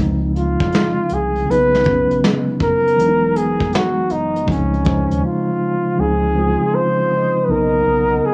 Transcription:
Already playing: C#3 F3
0.00 C#2 G#3 C4 D#4
0.36 F4, closed hi-hat
0.60 kick, closed hi-hat
0.72 snare, closed hi-hat
1.09 C2, closed hi-hat
1.14 G#4
1.35 closed hi-hat
1.46 B1 C#3 F#3 A#3
1.50 B3 D#4 B4, closed hi-hat
1.75 snare
1.84 C#3 F#3, kick, closed hi-hat
1.88 B3 C#4
2.10 A#1, closed hi-hat
2.24 snare, closed hi-hat
2.60 F#1 A#4, kick, closed hi-hat
2.87 closed hi-hat
2.96 E1 E3 F#3 G#3 B3, closed hi-hat
3.01 D4
3.08 D#4
3.36 G#4, closed hi-hat
3.60 kick, closed hi-hat
3.73 F#4, snare, closed hi-hat
4.10 F#1 D#4, closed hi-hat
4.36 closed hi-hat
4.45 C#2 C#3 F3 G#3 C4, kick
4.50 C#4 D#4, closed hi-hat
4.74 closed hi-hat
4.83 C#3 F3 G#3 C5, kick, closed hi-hat
4.88 D#4
5.10 D#2, closed hi-hat
5.25 F4
5.95 C#2 C#3 F3 G#3 D#5 F5 C6 D#6
5.99 C4 D#4 G#4
6.34 C#3 F3 G#3
6.38 C4 F4
6.75 C5
7.44 B1 C#3 F#3 A#3 B4
7.49 B3 D#4 A#4 F#5 A#5
7.85 B1
8.26 G#4

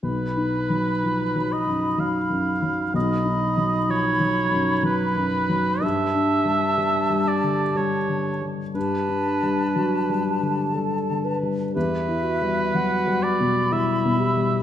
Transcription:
0.03 B1 D#4 B4 B5
0.37 D#4
0.70 F#3
1.03 F3
1.36 F#3
1.52 D#5
1.67 F#2
1.98 F#3 F5
2.30 F#2
2.62 F#3
2.94 B1 D#4 D#5 B5
3.25 D#4
3.57 F#3
3.89 F3 C#5
4.20 F#3
4.52 F#2
4.83 F#3 B4
5.16 F#2
5.49 F#3
5.81 G2 G4 E5 A5
6.14 D4
6.45 G3
6.78 G3
7.10 G3
7.28 D5
7.43 D3
7.75 G3 C#5
8.08 D3
8.42 G3
8.74 G2 G4 B4 A5
9.09 D4
9.43 G3
9.75 F#3 F#4
10.09 G3
10.24 G4
10.41 D3
10.73 G3 A4
11.10 D3
11.24 B4
11.43 G3
11.74 E2 G4 B4 E5
12.08 E4
12.23 F#4
12.42 G3
12.74 F#3 F#5
13.07 G3
13.23 D5 B5
13.40 B2
13.72 G3 E4 E5
14.05 B2
14.19 G4
14.37 G3

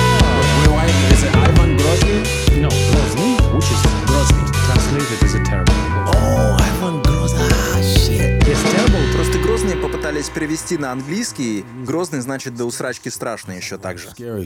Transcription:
Already playing: B1 A4 B4
0.00 F#4
0.19 E2 F#4 A4, kick, snare, ride
0.42 D2 D4 F#4, open hi-hat
0.65 B1, kick, hi-hat pedal, ride
0.87 F#2 C#4 E4, open hi-hat
1.11 D4 F#4, kick, snare
1.33 E1 F#4 A4, mid tom
1.45 floor tom
1.56 F#1 C#4 F#4, kick, closed hi-hat
1.79 F#4 A4, open hi-hat
2.01 F#4 B4, kick, snare, closed hi-hat
2.24 C#2 G4 B4, open hi-hat
2.47 C#2 F#4 A4, kick, closed hi-hat
2.70 F#1 G4 B4, open hi-hat
2.93 F#4 A4, kick, snare, closed hi-hat
3.16 G4 B4, open hi-hat
3.39 F#1 A4 C#5, kick, closed hi-hat
3.61 open hi-hat
3.74 F#4 A4
3.83 F#4 B4, kick, snare, closed hi-hat
4.07 C#2 G4 B4, open hi-hat
4.30 C#2 F#4 A4, kick, closed hi-hat
4.53 F#1 G4 B4, open hi-hat
4.76 F#4 A4, kick, snare, closed hi-hat
4.99 F#4 A4, open hi-hat
5.21 B1 D4 F#4, kick, closed hi-hat
5.45 F#4 A4
5.66 F#4 B4, kick, snare, closed hi-hat
5.90 F#2 G4 B4
6.12 F#1 F#4 A4, kick, closed hi-hat
6.36 B1 G4 B4
6.59 F#4 A4, kick, snare, closed hi-hat
6.82 G4 B4
7.04 B1 B4 D5, kick, closed hi-hat
7.39 F#4 A4
7.50 F#4 B4, kick, snare, closed hi-hat
7.73 F#2 G4 B4
7.96 F#1 F#4 A4, kick, closed hi-hat
8.19 B1 G4 B4
8.41 F#4 A4, kick, snare
8.53 snare
8.64 F#4 A4, snare
8.76 snare
8.87 B1 F#4, kick, ride

